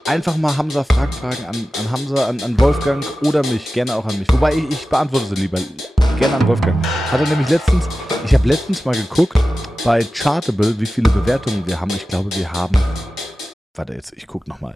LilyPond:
\new DrumStaff \with { instrumentName = "Drums" } \drummode { \time 4/4 \tempo 4 = 71 hh16 hh16 hh16 hh16 <hh bd ss>16 hh16 hh16 hh16 hh16 hh16 hh16 hh16 <hh bd ss>16 hh16 hh16 hh16 | hh16 hh16 hh16 hh16 <hh bd ss>16 hh16 hh16 hh16 hh16 hh16 hh16 hh16 <bd sn>16 sn16 toml16 tomfh16 | cymc16 hh16 hh16 hh16 <hh bd ss>16 hh16 <hh ss>16 <hh bd>16 hh16 hh16 hh16 hh16 <hh bd ss>16 hh16 hh16 hh16 | hh16 hh16 hh16 hh16 <hh bd ss>16 hh16 hh16 hh16 hh16 hh16 hh16 hh16 <hh bd ss>16 hh16 hh16 hh16 | }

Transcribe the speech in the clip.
Einfach mal Hamza fragt Fragen an, an Hamza, an, an Wolfgang oder mich, gerne auch an mich. Wobei ich, ich beantworte sie lieber. Gerne an Wolfgang. Hat er nämlich letztens, ich habe letztens mal geguckt bei Chartable, wie viele Bewertungen wir haben. Ich glaube, wir haben. Warte jetzt, ich gucke nochmal.